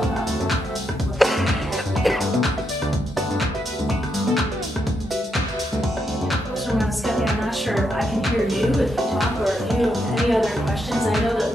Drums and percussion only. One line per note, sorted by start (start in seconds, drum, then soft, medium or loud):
0.03 kick loud
0.03 closed hi-hat medium
0.03 tambourine medium
0.03 shaker soft
0.16 cross-stick medium
0.16 closed hi-hat soft
0.16 tambourine soft
0.16 shaker soft
0.27 open hi-hat loud
0.27 tambourine loud
0.27 high conga medium
0.27 shaker medium
0.40 closed hi-hat soft
0.40 tambourine soft
0.40 low conga medium
0.40 shaker soft
0.51 kick loud
0.51 clap loud
0.51 closed hi-hat loud
0.51 tambourine medium
0.51 shaker soft
0.65 closed hi-hat soft
0.65 tambourine soft
0.65 high conga medium
0.65 shaker soft
0.75 open hi-hat loud
0.75 tambourine loud
0.75 shaker medium
0.89 kick medium
0.89 cross-stick medium
0.89 closed hi-hat soft
0.89 shaker soft
1.00 kick loud
1.00 closed hi-hat loud
1.00 tambourine medium
1.00 high conga medium
1.00 shaker soft
1.13 closed hi-hat soft
1.13 tambourine soft
1.13 shaker soft
1.24 open hi-hat loud
1.24 tambourine loud
1.24 shaker medium
1.37 closed hi-hat soft
1.37 tambourine soft
1.37 high conga medium
1.37 shaker soft
1.47 kick loud
1.47 clap loud
1.47 closed hi-hat medium
1.47 tambourine medium
1.47 shaker soft
1.62 closed hi-hat soft
1.62 tambourine soft
1.62 shaker soft
1.72 open hi-hat loud
1.72 tambourine medium
1.72 shaker medium
1.86 closed hi-hat soft
1.86 tambourine soft
1.86 high conga medium
1.86 shaker soft
1.96 kick loud
1.96 closed hi-hat medium
1.96 tambourine medium
1.96 shaker soft
2.09 cross-stick medium
2.09 closed hi-hat soft
2.09 tambourine soft
2.09 shaker soft
2.21 open hi-hat loud
2.21 tambourine medium
2.21 high conga medium
2.21 shaker medium
2.34 closed hi-hat soft
2.34 tambourine soft
2.34 low conga medium
2.34 shaker soft
2.44 kick loud
2.44 clap loud
2.44 closed hi-hat loud
2.44 tambourine medium
2.44 shaker soft
2.58 closed hi-hat soft
2.58 tambourine soft
2.58 high conga medium
2.58 shaker soft
2.69 open hi-hat loud
2.69 tambourine loud
2.69 shaker medium
2.82 cross-stick medium
2.82 closed hi-hat soft
2.82 tambourine soft
2.82 shaker soft
2.93 kick loud
2.93 closed hi-hat loud
2.93 tambourine medium
2.93 high conga medium
2.93 shaker soft
3.06 closed hi-hat soft
3.06 tambourine soft
3.06 shaker soft
3.17 open hi-hat loud
3.17 tambourine medium
3.17 low conga medium
3.17 shaker medium
3.30 closed hi-hat soft
3.30 tambourine soft
3.30 high conga medium
3.30 shaker soft
3.41 kick loud
3.41 clap loud
3.41 closed hi-hat medium
3.41 tambourine medium
3.41 shaker soft
3.55 closed hi-hat soft
3.55 tambourine soft
3.55 shaker soft
3.66 open hi-hat loud
3.66 tambourine medium
3.66 shaker medium
3.79 closed hi-hat soft
3.79 tambourine soft
3.79 high conga medium
3.79 shaker soft
3.90 kick loud
3.90 closed hi-hat medium
3.90 tambourine medium
3.90 shaker soft
4.03 cross-stick medium
4.03 closed hi-hat soft
4.03 tambourine soft
4.03 shaker soft
4.14 open hi-hat loud
4.14 tambourine loud
4.14 high conga medium
4.14 shaker medium
4.27 closed hi-hat soft
4.27 tambourine soft
4.27 low conga medium
4.27 shaker soft
4.38 kick loud
4.38 clap loud
4.38 closed hi-hat loud
4.38 tambourine medium
4.38 shaker soft
4.52 closed hi-hat soft
4.52 tambourine soft
4.52 high conga medium
4.52 shaker soft
4.62 open hi-hat loud
4.62 tambourine loud
4.62 shaker medium
4.76 kick medium
4.76 cross-stick medium
4.76 closed hi-hat soft
4.76 tambourine soft
4.76 shaker soft
4.87 kick loud
4.87 closed hi-hat loud
4.87 tambourine medium
4.87 high conga medium
4.87 shaker soft
5.00 closed hi-hat soft
5.00 tambourine soft
5.00 shaker soft
5.10 open hi-hat loud
5.10 tambourine medium
5.10 shaker medium
5.24 closed hi-hat soft
5.24 tambourine soft
5.24 high conga medium
5.24 shaker soft
5.35 kick loud
5.35 clap loud
5.35 closed hi-hat loud
5.35 tambourine medium
5.35 shaker soft
5.48 closed hi-hat soft
5.48 tambourine soft
5.48 shaker soft
5.59 open hi-hat loud
5.59 tambourine loud
5.59 shaker medium
5.72 closed hi-hat soft
5.72 tambourine soft
5.72 high conga medium
5.72 shaker soft
5.83 kick loud
5.83 closed hi-hat medium
5.83 tambourine medium
5.83 crash medium
5.97 cross-stick medium
5.97 closed hi-hat soft
5.97 tambourine soft
6.08 open hi-hat loud
6.08 tambourine loud
6.08 high conga loud
6.21 closed hi-hat soft
6.21 tambourine soft
6.21 low conga medium
6.32 kick loud
6.32 clap loud
6.32 closed hi-hat loud
6.45 closed hi-hat soft
6.45 tambourine soft
6.45 high conga medium
6.56 open hi-hat loud
6.56 tambourine medium
6.70 cross-stick medium
6.70 closed hi-hat soft
6.80 kick loud
6.80 closed hi-hat medium
6.80 tambourine medium
6.80 high conga medium
6.94 closed hi-hat soft
6.94 tambourine soft
7.05 open hi-hat loud
7.05 tambourine loud
7.05 low conga medium
7.18 closed hi-hat soft
7.18 tambourine soft
7.18 high conga medium
7.28 kick loud
7.28 clap loud
7.28 closed hi-hat loud
7.42 closed hi-hat soft
7.42 tambourine soft
7.53 open hi-hat loud
7.53 tambourine medium
7.66 closed hi-hat soft
7.66 tambourine soft
7.66 high conga medium
7.77 kick loud
7.77 closed hi-hat medium
7.91 cross-stick medium
7.91 closed hi-hat soft
7.91 tambourine soft
8.01 kick medium
8.01 open hi-hat loud
8.01 tambourine medium
8.01 high conga medium
8.15 closed hi-hat soft
8.15 tambourine soft
8.15 low conga medium
8.25 kick loud
8.25 clap loud
8.25 closed hi-hat medium
8.25 tambourine medium
8.38 closed hi-hat soft
8.38 tambourine soft
8.38 high conga medium
8.49 open hi-hat loud
8.49 tambourine medium
8.63 cross-stick medium
8.63 closed hi-hat soft
8.74 kick loud
8.74 closed hi-hat medium
8.74 tambourine soft
8.74 high conga medium
8.87 closed hi-hat soft
8.87 tambourine soft
8.98 open hi-hat loud
8.98 tambourine medium
9.11 closed hi-hat soft
9.11 tambourine soft
9.11 high conga medium
9.22 kick loud
9.22 clap loud
9.22 closed hi-hat medium
9.36 closed hi-hat soft
9.46 open hi-hat loud
9.46 tambourine medium
9.60 closed hi-hat soft
9.60 tambourine soft
9.60 high conga medium
9.70 kick loud
9.70 closed hi-hat medium
9.70 tambourine soft
9.84 cross-stick medium
9.84 closed hi-hat soft
9.84 tambourine soft
9.94 open hi-hat loud
9.94 tambourine medium
9.94 high conga medium
10.08 closed hi-hat soft
10.08 tambourine soft
10.08 low conga medium
10.18 kick loud
10.18 clap loud
10.18 closed hi-hat medium
10.32 closed hi-hat soft
10.32 tambourine soft
10.32 high conga medium
10.43 open hi-hat loud
10.43 tambourine medium
10.57 cross-stick medium
10.57 closed hi-hat soft
10.66 kick loud
10.66 closed hi-hat medium
10.66 tambourine soft
10.66 high conga loud
10.80 closed hi-hat soft
10.80 tambourine soft
10.91 open hi-hat loud
10.91 tambourine medium
10.91 low conga medium
11.05 closed hi-hat soft
11.05 tambourine soft
11.05 high conga medium
11.15 kick loud
11.15 clap loud
11.15 closed hi-hat medium
11.15 tambourine soft
11.29 closed hi-hat soft
11.29 tambourine soft
11.40 open hi-hat loud
11.40 tambourine medium